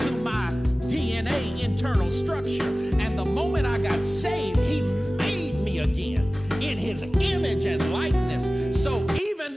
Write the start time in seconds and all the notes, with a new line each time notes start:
Already playing: E1 B4
0.00 E2 E3 G3 B3 E4 F#4, snare
0.17 shaker
0.31 B1 G3 B3 E4 F#4
0.47 G3 B3 E4 F#4, shaker
0.65 kick, shaker
0.79 G3 B3 E4 F#4, shaker
0.97 E1 G3 B3 E4 F#4, shaker
1.13 shaker
1.29 E2 E3 G3 B3 E4 F#4, snare, shaker
1.46 shaker
1.62 G1 G3 B3 D4 A4
1.78 B3 D4 A4, shaker
1.95 G3 B3 D4 G4 A4, kick, shaker
2.10 B3 D4 A4, shaker
2.27 G3 B3 D4 A4, shaker
2.44 B3 D4 A4, shaker
2.59 G3 B3 D4 A4, snare, shaker
2.76 shaker
2.91 D2 G3 B3 D4 F#4 A4, kick, shaker
3.08 B3 D4 A4, shaker
3.24 G4, shaker
3.40 B3 D4 A4, shaker
3.56 G1 G3 B3 D4 A4, kick, shaker
3.73 snare, shaker
3.89 G3 B3 D4 A4, snare, shaker
4.06 shaker
4.21 G3 B3 D4 A4, shaker
4.38 shaker
4.53 G1 G3 B3 D4 A4 B4, kick, shaker
4.70 B3 D4 A4, shaker
4.87 G3 B3 D4 A4, shaker
5.03 B3 D4 A4, shaker
5.19 G3 B3 D4 A4, snare, shaker
5.36 shaker
5.52 D2 G3 B3 D4 A4
5.68 B3 D4 A4, shaker
5.84 kick, shaker
6.01 B3 D4 A4, shaker
6.16 G1 G3 B3 D4 A4, kick
6.33 snare, shaker
6.49 G3 B3 D4 A4, snare, shaker
6.66 shaker
6.82 G3 B3 D4 A4
6.98 B3 D4 A4, shaker
7.14 E1 E2 E3 G3 B3 E4 F#4 G4, kick, shaker
7.29 G3 B3 E4 F#4, shaker
7.46 G3 B3 E4 F#4
7.62 G3 B3 E4 F#4, shaker
7.78 E2 E3 G3 B3 E4, snare, shaker
7.95 shaker
8.11 B1 G3 B3 E4 F#4, kick
8.27 G3 B3 E4 F#4, shaker
8.43 G4, shaker
8.59 G3 B3 E4 F#4, shaker
8.75 E1 G3 B3 E4, kick
8.92 snare, shaker
9.08 E2 E3 G3 B3 E4 G4, snare, shaker